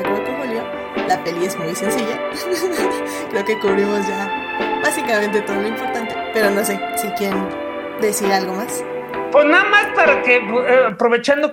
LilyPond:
<<
  \new Staff \with { instrumentName = "Violin section" } { \time 4/4 \key g \mixolydian \tempo 4 = 66 e''8 d''2. b''8 | a''2 g''8 f''8 f''4 | d''4 r2 r8 f''8 | }
  \new Staff \with { instrumentName = "Upright piano" } { \time 4/4 \key g \mixolydian <d' g' b'>4 <d' g' d''>4 <d' g' a'>4 <d' g' a' b'>4 | <d' f' a'>4 <d' f' a'>4 <d' f' g'>4 <d' f' a'>4 | <e' g' b'>4 <e' g' b'>4 <e' g' b'>4 <e g' b'>4 | }
  \new Staff \with { instrumentName = "Upright piano" } { \clef bass \time 4/4 \key g \mixolydian <g, d>4. r2 r8 | c4. r2 r8 | <g, d>4. r2 r8 | }
  \new Staff \with { instrumentName = "String section" } { \time 4/4 \key g \mixolydian << { d'2 e'2 | <f a'>1 | <g b'>1 | } \\ { <g b>1 | <c' d'>1 | <e d'>1 | } >> }
  \new Staff \with { instrumentName = "Cello section" } { \clef bass \time 4/4 \key g \mixolydian <b, b>1 | <c c'>1 | <b, b>2~ <b, b>8 <d d'>4. | }
  \new Staff \with { instrumentName = "Fretless electric bass" } { \clef bass \time 4/4 \key g \mixolydian g,,8. g,,8. d,8. r16 g,,4 g,,8 | f,,8. f,,8. c,2 f,,8 | g,,8. g,,8. d,8. r16 g,,4 b,,8 | }
  \new DrumStaff \with { instrumentName = "Drums" } \drummode { \time 4/4 <bd tomfh>8. tomfh16 sn8 <bd tomfh>8 tomfh8 bd16 tomfh16 sn4 | <bd tomfh>8. tomfh16 sn8 <bd tomfh>8 tomfh8. tomfh16 sn4 | <bd tomfh>8. tomfh16 sn8 <bd tomfh>8 bd8 bd16 tomfh16 sn4 | }
>>